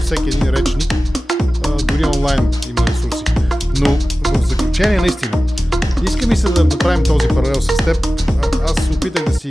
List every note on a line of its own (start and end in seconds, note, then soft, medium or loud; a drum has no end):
0.00 0.27 D#1 medium
0.07 shaker soft
0.16 0.22 D#4 medium
0.16 closed hi-hat medium
0.16 percussion blips soft
0.31 0.50 D#1 medium
0.31 snare soft
0.31 shaker medium
0.41 kick loud
0.41 closed hi-hat medium
0.56 1.12 D#1 loud
0.56 0.60 F4 loud
0.56 percussion blips soft
0.56 shaker soft
0.65 closed hi-hat medium
0.65 percussion blips medium
0.81 shaker medium
0.90 0.96 D#4 medium
0.90 finger snap medium
0.90 kick loud
0.90 snare loud
0.90 closed hi-hat medium
0.90 closed hi-hat soft
0.90 percussion blips soft
1.05 shaker soft
1.15 closed hi-hat medium
1.15 percussion blips medium
1.30 1.34 F4 loud
1.30 finger snap medium
1.30 percussion blips soft
1.30 shaker medium
1.39 kick loud
1.39 closed hi-hat medium
1.54 shaker soft
1.64 1.76 D#1 medium
1.64 1.70 D#4 medium
1.64 closed hi-hat medium
1.64 percussion blips soft
1.79 2.24 D#1 medium
1.79 shaker medium
1.89 finger snap medium
1.89 kick loud
1.89 snare loud
1.89 closed hi-hat medium
2.03 2.07 F4 loud
2.03 percussion blips medium
2.03 percussion blips soft
2.03 shaker soft
2.13 closed hi-hat medium
2.13 open hi-hat medium
2.28 2.47 D#1 medium
2.28 shaker medium
2.37 2.44 D#4 medium
2.37 kick loud
2.37 closed hi-hat medium
2.37 percussion blips soft
2.52 snare soft
2.52 shaker soft
2.62 closed hi-hat medium
2.77 2.85 A#1 medium
2.77 2.81 F4 loud
2.77 percussion blips soft
2.77 shaker medium
2.87 finger snap loud
2.87 kick loud
2.87 snare loud
2.87 closed hi-hat soft
2.87 closed hi-hat medium
3.02 shaker soft
3.12 3.18 D#4 medium
3.12 closed hi-hat medium
3.12 percussion blips soft
3.26 3.34 A#1 medium
3.26 finger snap medium
3.26 shaker medium
3.36 3.48 D#1 medium
3.36 kick loud
3.36 closed hi-hat medium
3.51 3.55 F4 loud
3.51 closed hi-hat soft
3.51 percussion blips soft
3.51 shaker soft
3.60 3.73 D#1 medium
3.60 closed hi-hat medium
3.75 4.20 D#1 medium
3.75 closed hi-hat soft
3.75 shaker soft
3.85 3.91 D#4 medium
3.85 finger snap medium
3.85 kick loud
3.85 snare loud
3.85 closed hi-hat medium
3.85 percussion blips soft
4.00 shaker soft
4.10 closed hi-hat medium
4.25 4.44 D#1 medium
4.25 4.29 F4 loud
4.25 percussion blips soft
4.25 shaker soft
4.34 kick loud
4.34 closed hi-hat medium
4.49 5.05 D#1 medium
4.49 snare soft
4.49 shaker soft
4.59 4.65 D#4 medium
4.59 closed hi-hat medium
4.59 percussion blips medium
4.59 percussion blips soft
4.74 shaker soft
4.83 finger snap medium
4.83 kick loud
4.83 snare loud
4.83 closed hi-hat medium
4.83 closed hi-hat soft
4.99 5.02 F4 loud
4.99 percussion blips soft
4.99 shaker soft
5.07 closed hi-hat medium
5.07 percussion blips medium
5.23 finger snap medium
5.23 shaker medium
5.32 5.39 D#4 medium
5.32 kick loud
5.32 closed hi-hat medium
5.32 percussion blips soft
5.48 shaker soft
5.58 5.70 D#1 loud
5.58 closed hi-hat medium
5.72 6.17 D#1 medium
5.72 5.76 F4 loud
5.72 percussion blips soft
5.72 shaker soft
5.82 finger snap medium
5.82 kick loud
5.82 snare loud
5.82 closed hi-hat loud
5.97 percussion blips medium
5.97 shaker soft
6.07 6.13 D#4 medium
6.07 closed hi-hat medium
6.07 open hi-hat medium
6.07 percussion blips soft
6.22 6.41 D#1 medium
6.22 shaker medium
6.31 kick loud
6.31 closed hi-hat medium
6.45 6.50 F4 medium
6.45 snare soft
6.45 percussion blips soft
6.45 shaker soft
6.56 6.68 D#2 medium
6.56 6.62 D#4 loud
6.56 closed hi-hat medium
6.71 6.73 F4 medium
6.71 shaker soft
6.80 6.84 C#4 medium
6.80 finger snap medium
6.80 kick loud
6.80 snare loud
6.80 closed hi-hat soft
6.80 closed hi-hat medium
6.80 percussion blips soft
6.95 7.03 A#1 medium
6.95 6.98 A#4 medium
6.95 shaker soft
7.05 7.26 A#1 medium
7.05 closed hi-hat medium
7.19 7.24 A#4 medium
7.19 finger snap medium
7.19 snare soft
7.19 percussion blips soft
7.19 shaker soft
7.30 7.42 D#1 loud
7.30 7.36 D#4 medium
7.30 kick loud
7.30 closed hi-hat medium
7.30 percussion blips soft
7.44 closed hi-hat soft
7.44 shaker soft
7.54 7.66 D#1 loud
7.54 closed hi-hat medium
7.69 8.14 D#1 medium
7.69 7.75 A#4 loud
7.69 closed hi-hat soft
7.69 percussion blips soft
7.69 shaker soft
7.78 finger snap medium
7.78 kick loud
7.78 snare loud
7.78 closed hi-hat medium
7.94 shaker soft
8.03 8.09 D#4 medium
8.03 closed hi-hat medium
8.03 percussion blips soft
8.18 8.37 D#1 medium
8.18 snare soft
8.18 shaker soft
8.28 kick loud
8.28 closed hi-hat medium
8.43 8.99 D#1 medium
8.43 8.49 A#4 loud
8.43 percussion blips soft
8.43 shaker soft
8.53 closed hi-hat medium
8.53 percussion blips medium
8.67 shaker soft
8.77 8.83 D#4 medium
8.77 finger snap medium
8.77 kick loud
8.77 snare loud
8.77 closed hi-hat medium
8.77 closed hi-hat soft
8.77 percussion blips soft
8.92 shaker soft
9.02 closed hi-hat medium
9.02 percussion blips medium
9.17 9.22 A#4 loud
9.17 finger snap medium
9.17 percussion blips soft
9.17 shaker soft
9.26 kick loud
9.26 closed hi-hat medium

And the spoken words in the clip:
всеки един речник. А, дори онлайн има ресурси. Но в заключение, наистина, иска ми се да направим този паралел с теб. Аз се опитах да си